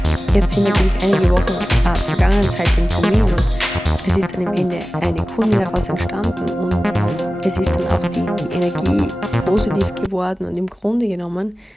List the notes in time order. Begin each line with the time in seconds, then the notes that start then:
Already playing: C4 F4 D#5
0.05 D#2, closed hi-hat, open hi-hat, tambourine
0.18 closed hi-hat, tambourine
0.28 F2, kick, closed hi-hat, tambourine
0.42 F3, closed hi-hat
0.52 closed hi-hat, mid tom, open hi-hat, tambourine
0.65 G#3, closed hi-hat, tambourine
0.76 C3, kick, snare, clap, closed hi-hat, tambourine
0.89 snare
1.00 open hi-hat, tambourine
1.12 D#3, cross-stick, closed hi-hat, tambourine
1.24 F2, kick, closed hi-hat
1.37 F2, cross-stick, closed hi-hat
1.47 cross-stick, closed hi-hat, open hi-hat, tambourine
1.60 G#3, snare, closed hi-hat, tambourine
1.71 A#2, kick, snare, clap, closed hi-hat, mid tom
1.84 F3, closed hi-hat
1.95 F1, snare, closed hi-hat, open hi-hat, tambourine
2.08 D#3, closed hi-hat, tambourine
2.19 F2, kick, closed hi-hat
2.32 snare, clap, closed hi-hat
2.42 F2, mid tom, open hi-hat, tambourine
2.56 closed hi-hat, tambourine
2.66 kick, snare, clap, closed hi-hat, tambourine
2.80 closed hi-hat
2.90 F2, closed hi-hat, open hi-hat, tambourine
3.03 G#3, cross-stick, closed hi-hat, tambourine
3.13 G#2, kick, closed hi-hat, tambourine
3.27 F3, snare, closed hi-hat
3.38 kick, cross-stick, closed hi-hat, mid tom, open hi-hat, tambourine
3.51 closed hi-hat, tambourine
3.61 clap, closed hi-hat, tambourine
3.75 F2, closed hi-hat
3.86 D#2, closed hi-hat, open hi-hat, tambourine
3.98 closed hi-hat, tambourine
4.09 F2 C4 F4 F5, closed hi-hat
4.22 F3
4.33 closed hi-hat
4.46 F3 G#3 C4 C5
4.57 C3, closed hi-hat
4.70 snare
4.81 open hi-hat
4.94 D#3
5.05 F2, closed hi-hat
5.18 F2, closed hi-hat
5.28 closed hi-hat
5.42 G#3, snare
5.52 A#2 F3 C4 C5, closed hi-hat
5.65 F3, closed hi-hat
5.76 F1, closed hi-hat
5.89 D#3
6.00 F2, closed hi-hat
6.24 F2, closed hi-hat
6.37 F3 C4 C5, closed hi-hat
6.48 closed hi-hat
6.71 F2, closed hi-hat
6.84 G#3
6.95 G#2 F3 C4 C5, closed hi-hat
7.08 F3, snare
7.19 F3 C4 C5, closed hi-hat
7.43 closed hi-hat
7.56 F2
7.67 D#2 F3 C4 C5, closed hi-hat
7.80 snare
7.90 F2, closed hi-hat
8.03 F3
8.14 closed hi-hat
8.27 F3 G#3 C4 C5
8.38 C3, closed hi-hat
8.51 snare
8.62 open hi-hat
8.75 D#3
8.86 F2, closed hi-hat
8.99 F2, closed hi-hat
9.09 closed hi-hat
9.23 G#3, snare
9.33 A#2 F3 C4 C5, closed hi-hat
9.46 F3, closed hi-hat
9.57 F1, closed hi-hat
9.70 D#3
9.81 F2, closed hi-hat